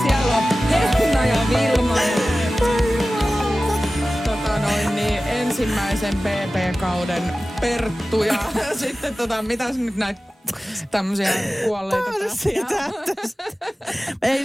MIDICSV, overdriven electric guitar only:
0, 0, Header, 1, 2, 480
1, 0, Start_track
1, 0, Key_signature, 3, "major"
1, 0, Tempo, 416378
1, 106, Time_signature, 4, 2, 24, 8
1, 16144, End_track
2, 0, Start_track
2, 0, Title_t, "Overdriven electric guitar"
2, 0, Program_c, 0, 29
2, 100, Note_on_c, 0, 57, 110
2, 106, Note_on_c, 0, 59, 96
2, 108, Note_on_c, 0, 64, 105
2, 115, Note_on_c, 0, 69, 104
2, 582, Note_off_c, 0, 57, 0
2, 587, Note_off_c, 0, 59, 0
2, 587, Note_on_c, 0, 57, 83
2, 588, Note_off_c, 0, 64, 0
2, 591, Note_on_c, 0, 59, 91
2, 592, Note_off_c, 0, 69, 0
2, 593, Note_on_c, 0, 64, 86
2, 597, Note_on_c, 0, 69, 99
2, 822, Note_off_c, 0, 59, 0
2, 823, Note_off_c, 0, 57, 0
2, 826, Note_off_c, 0, 64, 0
2, 828, Note_on_c, 0, 57, 87
2, 835, Note_off_c, 0, 69, 0
2, 835, Note_on_c, 0, 59, 84
2, 839, Note_on_c, 0, 64, 99
2, 839, Note_on_c, 0, 69, 88
2, 1054, Note_off_c, 0, 59, 0
2, 1060, Note_off_c, 0, 57, 0
2, 1061, Note_off_c, 0, 64, 0
2, 1065, Note_on_c, 0, 57, 85
2, 1068, Note_on_c, 0, 59, 99
2, 1071, Note_off_c, 0, 69, 0
2, 1074, Note_on_c, 0, 64, 112
2, 1075, Note_on_c, 0, 69, 111
2, 1528, Note_off_c, 0, 59, 0
2, 1535, Note_off_c, 0, 57, 0
2, 1535, Note_off_c, 0, 64, 0
2, 1539, Note_on_c, 0, 57, 97
2, 1542, Note_on_c, 0, 59, 93
2, 1548, Note_off_c, 0, 69, 0
2, 1549, Note_on_c, 0, 64, 89
2, 1553, Note_on_c, 0, 69, 104
2, 1783, Note_off_c, 0, 59, 0
2, 1787, Note_off_c, 0, 57, 0
2, 1791, Note_off_c, 0, 64, 0
2, 1792, Note_on_c, 0, 57, 82
2, 1797, Note_on_c, 0, 59, 70
2, 1803, Note_off_c, 0, 69, 0
2, 1804, Note_on_c, 0, 64, 95
2, 1808, Note_on_c, 0, 69, 90
2, 2007, Note_off_c, 0, 59, 0
2, 2014, Note_off_c, 0, 64, 0
2, 2021, Note_off_c, 0, 57, 0
2, 2021, Note_on_c, 0, 59, 111
2, 2025, Note_on_c, 0, 57, 101
2, 2026, Note_off_c, 0, 69, 0
2, 2028, Note_on_c, 0, 64, 103
2, 2031, Note_on_c, 0, 69, 119
2, 2498, Note_off_c, 0, 57, 0
2, 2500, Note_off_c, 0, 59, 0
2, 2503, Note_on_c, 0, 57, 96
2, 2504, Note_off_c, 0, 64, 0
2, 2511, Note_off_c, 0, 69, 0
2, 2514, Note_on_c, 0, 59, 94
2, 2515, Note_on_c, 0, 69, 99
2, 2518, Note_on_c, 0, 64, 96
2, 2734, Note_off_c, 0, 59, 0
2, 2738, Note_off_c, 0, 64, 0
2, 2741, Note_off_c, 0, 57, 0
2, 2746, Note_on_c, 0, 57, 83
2, 2748, Note_on_c, 0, 59, 82
2, 2752, Note_off_c, 0, 69, 0
2, 2752, Note_on_c, 0, 64, 96
2, 2757, Note_on_c, 0, 69, 97
2, 2972, Note_off_c, 0, 57, 0
2, 2972, Note_off_c, 0, 59, 0
2, 2975, Note_off_c, 0, 64, 0
2, 2977, Note_on_c, 0, 57, 94
2, 2985, Note_on_c, 0, 59, 109
2, 2986, Note_off_c, 0, 69, 0
2, 2989, Note_on_c, 0, 64, 112
2, 2991, Note_on_c, 0, 69, 116
2, 3449, Note_off_c, 0, 59, 0
2, 3450, Note_off_c, 0, 64, 0
2, 3454, Note_off_c, 0, 57, 0
2, 3459, Note_on_c, 0, 57, 86
2, 3463, Note_on_c, 0, 59, 99
2, 3464, Note_on_c, 0, 64, 97
2, 3465, Note_off_c, 0, 69, 0
2, 3469, Note_on_c, 0, 69, 85
2, 3680, Note_off_c, 0, 57, 0
2, 3684, Note_off_c, 0, 59, 0
2, 3685, Note_on_c, 0, 50, 96
2, 3689, Note_on_c, 0, 57, 91
2, 3690, Note_off_c, 0, 69, 0
2, 3691, Note_off_c, 0, 64, 0
2, 3695, Note_on_c, 0, 65, 90
2, 3696, Note_on_c, 0, 62, 113
2, 3926, Note_off_c, 0, 50, 0
2, 3931, Note_on_c, 0, 50, 101
2, 3934, Note_off_c, 0, 57, 0
2, 3935, Note_off_c, 0, 62, 0
2, 3938, Note_off_c, 0, 65, 0
2, 3938, Note_on_c, 0, 57, 103
2, 3939, Note_on_c, 0, 62, 114
2, 3943, Note_on_c, 0, 65, 110
2, 4397, Note_off_c, 0, 50, 0
2, 4402, Note_on_c, 0, 50, 97
2, 4403, Note_off_c, 0, 57, 0
2, 4408, Note_on_c, 0, 57, 90
2, 4409, Note_off_c, 0, 62, 0
2, 4412, Note_off_c, 0, 65, 0
2, 4413, Note_on_c, 0, 62, 92
2, 4417, Note_on_c, 0, 65, 93
2, 4637, Note_off_c, 0, 50, 0
2, 4641, Note_off_c, 0, 62, 0
2, 4642, Note_off_c, 0, 57, 0
2, 4642, Note_on_c, 0, 50, 99
2, 4646, Note_off_c, 0, 65, 0
2, 4646, Note_on_c, 0, 57, 91
2, 4646, Note_on_c, 0, 62, 88
2, 4651, Note_on_c, 0, 65, 94
2, 4873, Note_off_c, 0, 50, 0
2, 4879, Note_off_c, 0, 57, 0
2, 4884, Note_off_c, 0, 62, 0
2, 4887, Note_off_c, 0, 65, 0
2, 4887, Note_on_c, 0, 50, 99
2, 4893, Note_on_c, 0, 57, 95
2, 4898, Note_on_c, 0, 62, 114
2, 4901, Note_on_c, 0, 65, 110
2, 5367, Note_off_c, 0, 50, 0
2, 5368, Note_off_c, 0, 57, 0
2, 5377, Note_off_c, 0, 62, 0
2, 5380, Note_off_c, 0, 65, 0
2, 5381, Note_on_c, 0, 50, 87
2, 5382, Note_on_c, 0, 57, 91
2, 5391, Note_on_c, 0, 62, 80
2, 5394, Note_on_c, 0, 65, 94
2, 5598, Note_off_c, 0, 50, 0
2, 5602, Note_off_c, 0, 57, 0
2, 5604, Note_off_c, 0, 62, 0
2, 5605, Note_off_c, 0, 65, 0
2, 5611, Note_on_c, 0, 50, 87
2, 5615, Note_on_c, 0, 57, 82
2, 5618, Note_on_c, 0, 62, 72
2, 5619, Note_on_c, 0, 65, 84
2, 5842, Note_off_c, 0, 50, 0
2, 5847, Note_off_c, 0, 57, 0
2, 5853, Note_off_c, 0, 62, 0
2, 5855, Note_off_c, 0, 65, 0
2, 5856, Note_on_c, 0, 50, 104
2, 5861, Note_on_c, 0, 57, 97
2, 5866, Note_on_c, 0, 62, 117
2, 5869, Note_on_c, 0, 65, 115
2, 6331, Note_off_c, 0, 50, 0
2, 6341, Note_off_c, 0, 57, 0
2, 6344, Note_off_c, 0, 65, 0
2, 6345, Note_on_c, 0, 50, 88
2, 6347, Note_off_c, 0, 62, 0
2, 6355, Note_on_c, 0, 57, 87
2, 6358, Note_on_c, 0, 65, 89
2, 6361, Note_on_c, 0, 62, 91
2, 6565, Note_off_c, 0, 50, 0
2, 6569, Note_off_c, 0, 57, 0
2, 6575, Note_off_c, 0, 62, 0
2, 6576, Note_off_c, 0, 65, 0
2, 6579, Note_on_c, 0, 50, 83
2, 6583, Note_on_c, 0, 57, 88
2, 6589, Note_on_c, 0, 62, 99
2, 6589, Note_on_c, 0, 65, 96
2, 6803, Note_off_c, 0, 50, 0
2, 6805, Note_off_c, 0, 62, 0
2, 6806, Note_off_c, 0, 57, 0
2, 6812, Note_off_c, 0, 65, 0
2, 6817, Note_on_c, 0, 50, 91
2, 6818, Note_on_c, 0, 62, 110
2, 6819, Note_on_c, 0, 57, 91
2, 6826, Note_on_c, 0, 65, 98
2, 7283, Note_off_c, 0, 50, 0
2, 7289, Note_off_c, 0, 62, 0
2, 7291, Note_off_c, 0, 57, 0
2, 7296, Note_off_c, 0, 65, 0
2, 7297, Note_on_c, 0, 50, 86
2, 7303, Note_on_c, 0, 62, 88
2, 7305, Note_on_c, 0, 57, 98
2, 7310, Note_on_c, 0, 65, 103
2, 7517, Note_off_c, 0, 50, 0
2, 7527, Note_off_c, 0, 57, 0
2, 7531, Note_on_c, 0, 50, 80
2, 7535, Note_off_c, 0, 62, 0
2, 7537, Note_off_c, 0, 65, 0
2, 7541, Note_on_c, 0, 57, 89
2, 7549, Note_on_c, 0, 62, 78
2, 7551, Note_on_c, 0, 65, 97
2, 7763, Note_off_c, 0, 50, 0
2, 7768, Note_off_c, 0, 57, 0
2, 7772, Note_off_c, 0, 62, 0
2, 7773, Note_off_c, 0, 65, 0
2, 7776, Note_on_c, 0, 52, 97
2, 7785, Note_on_c, 0, 59, 122
2, 7786, Note_on_c, 0, 56, 104
2, 7786, Note_on_c, 0, 64, 113
2, 8237, Note_off_c, 0, 52, 0
2, 8243, Note_off_c, 0, 56, 0
2, 8246, Note_off_c, 0, 64, 0
2, 8251, Note_on_c, 0, 52, 100
2, 8253, Note_off_c, 0, 59, 0
2, 8257, Note_on_c, 0, 56, 90
2, 8258, Note_on_c, 0, 59, 93
2, 8260, Note_on_c, 0, 64, 105
2, 8483, Note_off_c, 0, 52, 0
2, 8494, Note_off_c, 0, 56, 0
2, 8496, Note_on_c, 0, 52, 94
2, 8498, Note_off_c, 0, 64, 0
2, 8501, Note_off_c, 0, 59, 0
2, 8506, Note_on_c, 0, 59, 95
2, 8508, Note_on_c, 0, 56, 95
2, 8512, Note_on_c, 0, 64, 93
2, 8726, Note_off_c, 0, 52, 0
2, 8735, Note_off_c, 0, 56, 0
2, 8740, Note_off_c, 0, 64, 0
2, 8740, Note_on_c, 0, 52, 92
2, 8748, Note_off_c, 0, 59, 0
2, 8749, Note_on_c, 0, 56, 90
2, 8753, Note_on_c, 0, 59, 114
2, 8754, Note_on_c, 0, 64, 96
2, 9198, Note_off_c, 0, 52, 0
2, 9204, Note_off_c, 0, 56, 0
2, 9211, Note_on_c, 0, 52, 85
2, 9216, Note_off_c, 0, 64, 0
2, 9218, Note_on_c, 0, 56, 91
2, 9224, Note_off_c, 0, 59, 0
2, 9228, Note_on_c, 0, 59, 91
2, 9230, Note_on_c, 0, 64, 102
2, 9443, Note_off_c, 0, 52, 0
2, 9443, Note_off_c, 0, 56, 0
2, 9452, Note_off_c, 0, 64, 0
2, 9457, Note_on_c, 0, 52, 77
2, 9457, Note_on_c, 0, 56, 81
2, 9462, Note_off_c, 0, 59, 0
2, 9466, Note_on_c, 0, 59, 91
2, 9466, Note_on_c, 0, 64, 98
2, 9672, Note_off_c, 0, 52, 0
2, 9674, Note_off_c, 0, 56, 0
2, 9681, Note_off_c, 0, 64, 0
2, 9686, Note_on_c, 0, 52, 101
2, 9688, Note_on_c, 0, 56, 110
2, 9690, Note_off_c, 0, 59, 0
2, 9695, Note_on_c, 0, 59, 105
2, 9695, Note_on_c, 0, 64, 117
2, 10167, Note_off_c, 0, 56, 0
2, 10168, Note_off_c, 0, 52, 0
2, 10177, Note_off_c, 0, 59, 0
2, 10178, Note_off_c, 0, 64, 0
2, 10181, Note_on_c, 0, 56, 86
2, 10181, Note_on_c, 0, 59, 107
2, 10182, Note_on_c, 0, 52, 91
2, 10192, Note_on_c, 0, 64, 96
2, 10416, Note_off_c, 0, 52, 0
2, 10421, Note_off_c, 0, 56, 0
2, 10429, Note_off_c, 0, 64, 0
2, 10430, Note_on_c, 0, 52, 93
2, 10434, Note_off_c, 0, 59, 0
2, 10435, Note_on_c, 0, 56, 101
2, 10438, Note_on_c, 0, 59, 101
2, 10443, Note_on_c, 0, 64, 99
2, 10660, Note_off_c, 0, 52, 0
2, 10664, Note_off_c, 0, 56, 0
2, 10671, Note_off_c, 0, 64, 0
2, 10674, Note_on_c, 0, 52, 99
2, 10676, Note_off_c, 0, 59, 0
2, 10678, Note_on_c, 0, 56, 96
2, 10681, Note_on_c, 0, 59, 97
2, 10685, Note_on_c, 0, 64, 109
2, 11135, Note_off_c, 0, 52, 0
2, 11137, Note_off_c, 0, 56, 0
2, 11140, Note_off_c, 0, 64, 0
2, 11152, Note_off_c, 0, 59, 0
2, 11152, Note_on_c, 0, 47, 106
2, 11156, Note_on_c, 0, 54, 96
2, 11156, Note_on_c, 0, 59, 117
2, 11157, Note_on_c, 0, 66, 116
2, 11372, Note_off_c, 0, 47, 0
2, 11377, Note_off_c, 0, 54, 0
2, 11378, Note_off_c, 0, 66, 0
2, 11386, Note_on_c, 0, 47, 90
2, 11388, Note_off_c, 0, 59, 0
2, 11391, Note_on_c, 0, 54, 79
2, 11392, Note_on_c, 0, 66, 89
2, 11393, Note_on_c, 0, 59, 95
2, 11611, Note_off_c, 0, 47, 0
2, 11613, Note_off_c, 0, 54, 0
2, 11614, Note_off_c, 0, 66, 0
2, 11619, Note_on_c, 0, 52, 111
2, 11620, Note_on_c, 0, 56, 105
2, 11624, Note_off_c, 0, 59, 0
2, 11628, Note_on_c, 0, 64, 123
2, 11629, Note_on_c, 0, 59, 117
2, 12092, Note_off_c, 0, 52, 0
2, 12093, Note_off_c, 0, 56, 0
2, 12102, Note_off_c, 0, 59, 0
2, 12103, Note_off_c, 0, 64, 0
2, 12106, Note_on_c, 0, 52, 92
2, 12107, Note_on_c, 0, 56, 90
2, 12115, Note_on_c, 0, 59, 87
2, 12117, Note_on_c, 0, 64, 95
2, 12328, Note_off_c, 0, 56, 0
2, 12329, Note_off_c, 0, 52, 0
2, 12329, Note_off_c, 0, 59, 0
2, 12339, Note_off_c, 0, 64, 0
2, 12342, Note_on_c, 0, 56, 107
2, 12343, Note_on_c, 0, 52, 87
2, 12343, Note_on_c, 0, 59, 101
2, 12353, Note_on_c, 0, 64, 86
2, 12570, Note_off_c, 0, 52, 0
2, 12574, Note_off_c, 0, 56, 0
2, 12577, Note_off_c, 0, 59, 0
2, 12580, Note_off_c, 0, 64, 0
2, 12584, Note_on_c, 0, 52, 104
2, 12588, Note_on_c, 0, 56, 105
2, 12591, Note_on_c, 0, 59, 105
2, 12594, Note_on_c, 0, 64, 111
2, 13041, Note_off_c, 0, 52, 0
2, 13050, Note_off_c, 0, 56, 0
2, 13052, Note_off_c, 0, 59, 0
2, 13055, Note_on_c, 0, 52, 91
2, 13056, Note_off_c, 0, 64, 0
2, 13064, Note_on_c, 0, 56, 86
2, 13066, Note_on_c, 0, 59, 92
2, 13070, Note_on_c, 0, 64, 99
2, 13292, Note_off_c, 0, 52, 0
2, 13295, Note_off_c, 0, 56, 0
2, 13299, Note_off_c, 0, 59, 0
2, 13303, Note_off_c, 0, 64, 0
2, 13306, Note_on_c, 0, 52, 80
2, 13308, Note_on_c, 0, 56, 88
2, 13313, Note_on_c, 0, 59, 80
2, 13317, Note_on_c, 0, 64, 75
2, 13522, Note_off_c, 0, 56, 0
2, 13523, Note_off_c, 0, 52, 0
2, 13530, Note_off_c, 0, 64, 0
2, 13531, Note_off_c, 0, 59, 0
2, 13536, Note_on_c, 0, 56, 100
2, 13537, Note_on_c, 0, 52, 112
2, 13544, Note_on_c, 0, 59, 115
2, 13544, Note_on_c, 0, 64, 112
2, 14004, Note_off_c, 0, 52, 0
2, 14005, Note_off_c, 0, 56, 0
2, 14012, Note_off_c, 0, 59, 0
2, 14015, Note_off_c, 0, 64, 0
2, 14018, Note_on_c, 0, 52, 80
2, 14018, Note_on_c, 0, 56, 81
2, 14026, Note_on_c, 0, 59, 104
2, 14029, Note_on_c, 0, 64, 90
2, 14230, Note_off_c, 0, 52, 0
2, 14238, Note_off_c, 0, 56, 0
2, 14243, Note_off_c, 0, 59, 0
2, 14244, Note_on_c, 0, 52, 87
2, 14245, Note_off_c, 0, 64, 0
2, 14252, Note_on_c, 0, 56, 86
2, 14257, Note_on_c, 0, 59, 89
2, 14258, Note_on_c, 0, 64, 92
2, 14481, Note_off_c, 0, 52, 0
2, 14485, Note_off_c, 0, 56, 0
2, 14487, Note_off_c, 0, 59, 0
2, 14487, Note_on_c, 0, 54, 95
2, 14488, Note_off_c, 0, 64, 0
2, 14496, Note_on_c, 0, 61, 99
2, 14496, Note_on_c, 0, 66, 105
2, 14500, Note_on_c, 0, 73, 100
2, 14963, Note_off_c, 0, 54, 0
2, 14967, Note_off_c, 0, 61, 0
2, 14967, Note_off_c, 0, 66, 0
2, 14969, Note_off_c, 0, 73, 0
2, 14974, Note_on_c, 0, 49, 91
2, 14979, Note_on_c, 0, 61, 105
2, 14984, Note_on_c, 0, 56, 106
2, 14984, Note_on_c, 0, 68, 106
2, 15200, Note_off_c, 0, 49, 0
2, 15200, Note_off_c, 0, 56, 0
2, 15205, Note_off_c, 0, 61, 0
2, 15211, Note_off_c, 0, 68, 0
2, 15214, Note_on_c, 0, 49, 83
2, 15214, Note_on_c, 0, 56, 77
2, 15219, Note_on_c, 0, 61, 80
2, 15225, Note_on_c, 0, 68, 89
2, 15446, Note_off_c, 0, 49, 0
2, 15446, Note_off_c, 0, 56, 0
2, 15449, Note_off_c, 0, 61, 0
2, 15452, Note_off_c, 0, 68, 0
2, 16144, End_track
0, 0, End_of_file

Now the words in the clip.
Siellä on Henna ja Vilma ja joku tota noin, niin, ensimmäisen BB-kauden Perttu ja sitten tota, mitäs nyt näitä tämmöisiä kuolleita Tanssii tähtöset. Ei